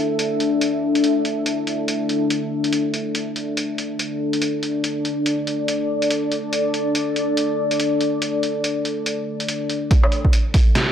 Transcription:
Already playing: ambient pad D4 A4 E5
0.19 closed hi-hat
0.40 closed hi-hat
0.61 closed hi-hat
0.95 closed hi-hat
1.04 closed hi-hat
1.25 closed hi-hat
1.46 closed hi-hat
1.67 closed hi-hat
1.88 closed hi-hat
2.09 closed hi-hat
2.30 closed hi-hat
2.64 closed hi-hat
2.73 closed hi-hat
2.94 closed hi-hat
3.15 ambient pad D5, closed hi-hat
3.36 closed hi-hat
3.57 closed hi-hat
3.78 closed hi-hat
3.99 closed hi-hat
4.33 closed hi-hat
4.42 closed hi-hat
4.63 closed hi-hat
4.84 closed hi-hat
5.05 closed hi-hat
5.26 closed hi-hat
5.47 closed hi-hat
5.68 closed hi-hat
6.02 closed hi-hat
6.11 closed hi-hat
6.32 closed hi-hat
6.53 closed hi-hat
6.74 closed hi-hat
6.95 closed hi-hat
7.16 closed hi-hat
7.37 closed hi-hat
7.71 closed hi-hat
7.80 closed hi-hat
8.01 closed hi-hat
8.22 closed hi-hat
8.43 closed hi-hat
8.64 closed hi-hat
8.85 closed hi-hat
9.06 closed hi-hat
9.40 closed hi-hat
9.48 closed hi-hat
9.70 closed hi-hat
9.91 ambient pad D4 A4 E5, kick, closed hi-hat
10.03 low woodblock
10.12 closed hi-hat
10.25 kick
10.33 closed hi-hat
10.54 kick, open hi-hat
10.75 snare, closed hi-hat

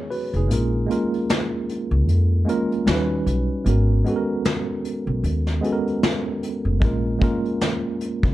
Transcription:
Already playing: tine electric piano G#4 C#5
0.10 tine electric piano F#4 B4, open hi-hat
0.33 upright bass F1, tine electric piano D#4 G#4, closed hi-hat
0.48 upright bass A#1, tine electric piano G#3 A#3 C#4 F4, closed hi-hat
0.53 tine electric piano A#4
0.87 tine electric piano G#3 A#3 C#4 F4
0.91 tine electric piano A#4, closed hi-hat
1.14 closed hi-hat
1.30 snare, closed hi-hat
1.69 closed hi-hat
1.91 upright bass C#2
2.08 upright bass F2, closed hi-hat
2.45 tine electric piano G#3 A#3 C#4 F4, closed hi-hat
2.50 tine electric piano A#4
2.72 closed hi-hat
2.86 upright bass D#2, tine electric piano G3 C#4 D#4 F#4, snare, closed hi-hat
2.91 tine electric piano B4
3.26 upright bass B1, closed hi-hat
3.65 upright bass G#1, tine electric piano G#3 B3 C#4 F#4, closed hi-hat
3.70 tine electric piano A#4
4.04 tine electric piano G#3 B3 C#4 F#4, closed hi-hat
4.10 tine electric piano A4
4.16 tine electric piano A#4
4.45 snare, closed hi-hat
4.85 closed hi-hat
5.07 upright bass B1
5.24 upright bass D#2, closed hi-hat
5.47 snare
5.61 tine electric piano G#3 B3 C#4 F#4, closed hi-hat
5.66 tine electric piano A4
5.72 tine electric piano A#4
5.87 closed hi-hat
6.03 snare, closed hi-hat
6.43 closed hi-hat
6.65 upright bass F1
6.80 upright bass A#1, tine electric piano G#3 A#3 C#4 F4, kick, closed hi-hat
6.85 tine electric piano A#4
7.19 tine electric piano G#3 A#3 C#4 F4, kick, closed hi-hat
7.24 tine electric piano A#4
7.45 closed hi-hat
7.61 snare, closed hi-hat
8.01 closed hi-hat
8.23 upright bass C#2, kick, closed hi-hat

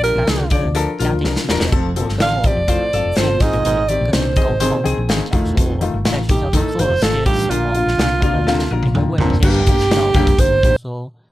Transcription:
Already playing: fingered electric bass A#1
0.03 grand piano F3 D4 G4, alto saxophone A#4, closed hi-hat
0.15 fingered electric bass A#1
0.26 fingered electric bass C2, grand piano F3 D4 A#4, snare, closed hi-hat
0.50 grand piano F3 D4 F4, hollow-body jazz guitar D5, kick, closed hi-hat
0.64 fingered electric bass D2
0.75 grand piano F3 D4 A4, hollow-body jazz guitar A#4, closed hi-hat
0.99 fingered electric bass A#1, grand piano F3 D4 A#4, hollow-body jazz guitar F4, closed hi-hat
1.13 fingered electric bass D2
1.24 fingered electric bass C2, grand piano F3 D4 A#4, snare
1.36 snare
1.49 fingered electric bass D#1, grand piano F3 D4 A#4, snare
1.60 fingered electric bass E1, snare
1.72 fingered electric bass F1, baritone saxophone F2, grand piano F3 C4 A4, kick, splash
1.96 grand piano F3 C4 A4, closed hi-hat
2.09 fingered electric bass G1, snare
2.20 fingered electric bass A1, grand piano F3 C4 A4, alto saxophone F5, snare, closed hi-hat
2.44 grand piano F3 C4 G4, alto saxophone D5, kick, closed hi-hat
2.57 fingered electric bass F1
2.68 baritone saxophone A2, grand piano F3 C4 F4, hollow-body jazz guitar C5, kick, closed hi-hat
2.93 fingered electric bass G1, grand piano F3 C4 F4, hollow-body jazz guitar A4, closed hi-hat
3.05 fingered electric bass F1
3.16 fingered electric bass G1, grand piano F3 C4 A4, hollow-body jazz guitar F4, alto saxophone C5, snare, closed hi-hat
3.40 fingered electric bass G#1, baritone saxophone G#2, grand piano D#3 C4 G#4, alto saxophone D#5, kick, snare, closed hi-hat
3.53 closed hi-hat
3.65 fingered electric bass G#1, baritone saxophone G#2, closed hi-hat
3.88 grand piano D#3 C4 G4, alto saxophone D5, closed hi-hat
4.01 fingered electric bass A#1
4.12 fingered electric bass C2, grand piano D#3 C4 D4, alto saxophone C5, snare, closed hi-hat
4.36 grand piano D#3 C4 G#4, hollow-body jazz guitar D#5, kick, closed hi-hat
4.49 fingered electric bass G#1
4.60 baritone saxophone C3, grand piano D#3 C4 G#4, hollow-body jazz guitar C5, closed hi-hat
4.84 fingered electric bass C2, grand piano D#3 C4 G#4 G5, hollow-body jazz guitar G#4, closed hi-hat
4.97 fingered electric bass A#1
5.09 fingered electric bass G#1, grand piano D#3 C4 G#4 F5, snare, closed hi-hat
5.33 fingered electric bass F1, baritone saxophone A2, grand piano D#3 A3 F4, kick, closed hi-hat
5.46 fingered electric bass E1
5.57 fingered electric bass F1, baritone saxophone F2, kick, closed hi-hat
5.81 grand piano D#3 A3 F4, closed hi-hat
5.94 fingered electric bass G1
6.05 fingered electric bass A1, grand piano D#3 A3 F4, snare, closed hi-hat
6.29 grand piano D#3 A3 D#4, alto saxophone G4, kick, closed hi-hat
6.42 fingered electric bass F1
6.53 baritone saxophone A2, grand piano D#3 A3 D#4, alto saxophone A4, kick, closed hi-hat
6.78 fingered electric bass G1, grand piano D#3 A3 F4, alto saxophone C5, closed hi-hat
6.90 fingered electric bass F1
7.02 fingered electric bass G#1, grand piano D#3 A3 F4, alto saxophone A4, snare, closed hi-hat
7.26 fingered electric bass A1, baritone saxophone G2, grand piano D#3 A3 F4, alto saxophone G4, kick, closed hi-hat
7.39 closed hi-hat
7.50 fingered electric bass A#1, baritone saxophone A#2, grand piano D3 A#3 F4, alto saxophone F4, closed hi-hat
7.75 grand piano D3 A#3 F4, closed hi-hat
7.86 fingered electric bass A#1, snare
7.98 fingered electric bass C2, grand piano D3 A#3 F4, snare, closed hi-hat
8.22 grand piano D3 A#3 F4 D5, hollow-body jazz guitar F4, kick, closed hi-hat
8.35 fingered electric bass D2
8.47 baritone saxophone C3, grand piano D3 A#3 F4 F5, hollow-body jazz guitar A4, snare
8.59 snare
8.71 fingered electric bass A#1, grand piano D3 A#3 F4, hollow-body jazz guitar A#4
8.83 high tom
8.94 fingered electric bass D2, grand piano D3 A#3 F4 G5, mid tom
9.18 fingered electric bass F1, baritone saxophone A#2, grand piano D3 A#3 C4 A5, floor tom
9.30 fingered electric bass F#1, floor tom
9.42 fingered electric bass G1, baritone saxophone G2, grand piano D3 A#3 G4, alto saxophone G4, kick, crash
9.67 grand piano D3 A#3 G4, kick, closed hi-hat
9.80 snare
9.91 grand piano D3 A#3 G4, snare, closed hi-hat
10.14 fingered electric bass F1, baritone saxophone G2, grand piano D3 A#3 G4, kick, closed hi-hat
10.27 kick, closed hi-hat
10.38 fingered electric bass G1, grand piano D3 A#3 G4, alto saxophone C5, kick, closed hi-hat
10.63 fingered electric bass A1, grand piano D3 A#3 G4, kick, closed hi-hat

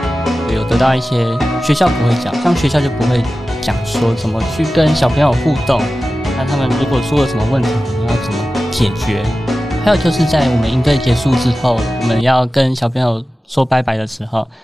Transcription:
Already playing: woodwind section G#4 C#5 B5 E6
0.02 fingered electric bass E2, steel-string acoustic guitar E3 B3 C#4 G#4, clean electric guitar E4 G#4, kick, ride
0.25 clean electric guitar G#4 B4, snare, ride
0.37 steel-string acoustic guitar C#3 E3 B3 C#4 G#4
0.49 fingered electric bass A1, kick, ride
0.71 fingered electric bass B1, steel-string acoustic guitar F#3 B3 D#4 F#4, woodwind section F#4 D#5 D#6, kick, snare, crash
1.40 fingered electric bass B1, steel-string acoustic guitar B2 F#3 B3 D#4 F#4, clean electric guitar D#4 F#4, kick, snare
1.85 fingered electric bass B1, steel-string acoustic guitar F#3 B3 D#4 F#4, clean electric guitar D#4 F#4, kick, snare, crash
2.09 snare
2.33 snare
2.44 snare
2.54 fingered electric bass E1, steel-string acoustic guitar E3 F#3 B3 E4 G#4, clean electric guitar E4 G#4, kick, closed hi-hat
2.78 clean electric guitar D#4 F#4, closed hi-hat
2.91 fingered electric bass G#1
3.01 clean electric guitar B3 E4, snare, closed hi-hat
3.24 steel-string acoustic guitar F#3 B3 E4 G#4, clean electric guitar E4 G#4, kick, snare, closed hi-hat
3.48 clean electric guitar B3 F#4, kick, closed hi-hat
3.70 fingered electric bass G#1, steel-string acoustic guitar F#3 B3 E4 G#4, clean electric guitar E4 G#4, kick, closed hi-hat
3.93 steel-string acoustic guitar F#3 B3 E4 G#4, clean electric guitar G#4 B4, snare, closed hi-hat
4.16 fingered electric bass F#1, steel-string acoustic guitar F#3 B3 E4 G#4, closed hi-hat
4.39 fingered electric bass E1, steel-string acoustic guitar E3 F#3 B3 E4 G#4, clean electric guitar E4 G#4, kick, closed hi-hat
4.64 clean electric guitar D#4 F#4, closed hi-hat
4.74 fingered electric bass E1
4.87 clean electric guitar B3 E4, snare, closed hi-hat
5.09 fingered electric bass F#1, steel-string acoustic guitar F#3 B3 E4 G#4, clean electric guitar E4 G#4, kick, closed hi-hat
5.32 fingered electric bass B1, clean electric guitar B3 F#4, kick, closed hi-hat
5.54 fingered electric bass G#1, steel-string acoustic guitar F#3 B3 E4 G#4, clean electric guitar E4 G#4, kick, closed hi-hat
5.78 steel-string acoustic guitar F#3 B3 E4 G#4, clean electric guitar B3 F#4, snare, closed hi-hat
6.00 fingered electric bass E1, steel-string acoustic guitar F#3 B3 E4 G#4, clean electric guitar D#4 F#4, kick, closed hi-hat
6.24 fingered electric bass F#1, steel-string acoustic guitar F#2 C#3 F#3 A3 C#4 A4, clean electric guitar C#4 G#4, kick, closed hi-hat
6.47 clean electric guitar D#4 F#4, closed hi-hat
6.60 fingered electric bass A1
6.70 clean electric guitar C#4 E4, snare, closed hi-hat
6.92 steel-string acoustic guitar F#3 A3 C#4 A4, clean electric guitar E4 G#4, kick, closed hi-hat
7.17 clean electric guitar C#4 F#4, kick, closed hi-hat
7.39 fingered electric bass A1, steel-string acoustic guitar F#3 A3 C#4 A4, clean electric guitar E4 G#4, kick, closed hi-hat
7.62 steel-string acoustic guitar F#3 A3 C#4 A4, clean electric guitar F#4 A4, snare, closed hi-hat
7.85 fingered electric bass E1, steel-string acoustic guitar F#3 A3 C#4 A4, closed hi-hat
8.07 fingered electric bass F#1, steel-string acoustic guitar F#2 C#3 F#3 A3 C#4 A4, clean electric guitar C#4 G#4, kick, closed hi-hat
8.31 clean electric guitar D#4 F#4, closed hi-hat
8.43 fingered electric bass F#1
8.55 clean electric guitar F#4 A4, snare, closed hi-hat
8.77 fingered electric bass A1, steel-string acoustic guitar F#3 A3 C#4 A4, clean electric guitar G#4 B4, kick, closed hi-hat
9.01 fingered electric bass C#2, clean electric guitar F#4 A4, kick, closed hi-hat
9.23 fingered electric bass A1, steel-string acoustic guitar F#3 A3 C#4 A4, clean electric guitar E4 G#4, kick, closed hi-hat
9.46 steel-string acoustic guitar F#3 A3 C#4 A4, clean electric guitar C#4 F#4, snare, closed hi-hat
9.69 fingered electric bass A1, steel-string acoustic guitar F#3 A3 C#4 A4, clean electric guitar D#4 F#4, kick, closed hi-hat
9.93 fingered electric bass B1, steel-string acoustic guitar B2 F#3 B3 D#4 F#4, clean electric guitar D#4 G#4, kick, closed hi-hat
10.17 clean electric guitar D#4 F#4, closed hi-hat
10.28 fingered electric bass D#2
10.40 clean electric guitar B3 E4, snare, closed hi-hat
10.61 steel-string acoustic guitar F#3 B3 D#4 F#4, clean electric guitar E4 G#4, kick, snare, closed hi-hat
10.86 clean electric guitar D#4 F#4, kick, closed hi-hat
11.08 fingered electric bass D#2, steel-string acoustic guitar F#3 B3 D#4 F#4, clean electric guitar E4 G#4, kick, closed hi-hat
11.31 steel-string acoustic guitar F#3 B3 D#4 F#4, clean electric guitar F#4 B4, snare, closed hi-hat
11.53 fingered electric bass A1, steel-string acoustic guitar F#3 B3 D#4 F#4, closed hi-hat
11.76 fingered electric bass B1, steel-string acoustic guitar B2 F#3 B3 D#4 F#4, clean electric guitar D#4 G#4, kick, closed hi-hat
12.01 clean electric guitar D#4 F#4, closed hi-hat
12.12 fingered electric bass B1

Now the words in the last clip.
有得到一些学校不会讲，像学校就不会讲说怎么去跟小朋友互动。那他们如果出了什么问题，我们要怎么解决？还有就是在我们应对结束之后，我们要跟小朋友说拜拜的时候，